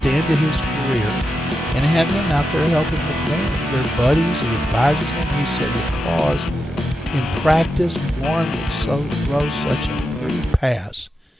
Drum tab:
CC |----------------|x---------------|----------------|----------------|
HH |o---o---o---o---|o---o---o---o---|o---o---o---o---|o---o---o---o---|
SD |----o-------o-o-|----o-------o---|----o-------o---|----o-------o---|
BD |o------oo-------|o------oo------o|o------oo------o|o------oo------o|

CC |----------------|----------------|----------------|----------------|
HH |o---o---o-------|o---o---o---o---|o---o---o---o---|o---o---o---o---|
SD |----o-------o-o-|----o-------o---|----o-------o---|----o-------o---|
BD |o------oo-------|o-----o-o-----o-|o-----o-o-----o-|------o-o-----o-|

CC |----------------|
HH |o---o---o---o---|
SD |----o-------o---|
BD |o-----o-o-----o-|